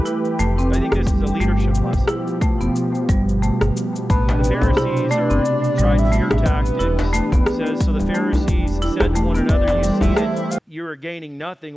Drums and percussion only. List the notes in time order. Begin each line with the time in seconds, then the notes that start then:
0.06 cabasa
0.25 cabasa
0.39 cabasa
0.59 cabasa
0.73 cabasa
0.92 cross-stick, cabasa
1.07 kick, cabasa
1.27 cabasa
1.41 cabasa
1.60 cabasa
1.75 cabasa
1.93 kick, cabasa
2.08 cross-stick, cabasa
2.27 cabasa
2.41 kick, cabasa
2.61 cabasa
2.76 cabasa
2.95 cabasa
3.09 kick, cabasa
3.29 cabasa
3.43 cabasa
3.61 cross-stick, cabasa
3.77 cabasa
3.96 cabasa
4.10 kick, cabasa
4.29 djembe slap, cabasa
4.44 cabasa
4.61 djembe tone, djembe bass, cabasa
4.77 cross-stick, cabasa
4.97 cabasa
5.12 cabasa
5.30 cabasa
5.45 cabasa
5.64 cabasa
5.79 djembe tone, cabasa
5.98 cabasa
6.13 cabasa
6.31 cross-stick, djembe tone, cabasa
6.45 kick, djembe tone, cabasa
6.65 cabasa
6.80 cabasa
6.99 djembe slap, cabasa
7.14 cabasa
7.32 kick, djembe tone, djembe bass, cabasa
7.46 cross-stick, cabasa
7.66 cabasa
7.81 kick, cabasa
7.99 djembe slap, cabasa
8.15 cabasa
8.33 djembe bass, cabasa
8.48 kick, djembe tone, cabasa
8.67 cabasa
8.82 cabasa
9.00 cross-stick, djembe tone, cabasa
9.16 cabasa
9.35 cabasa
9.49 kick, cabasa
9.68 djembe slap, cabasa
9.83 cabasa
10.01 djembe tone, djembe bass, cabasa
10.17 cross-stick, cabasa
10.37 cabasa
10.51 cabasa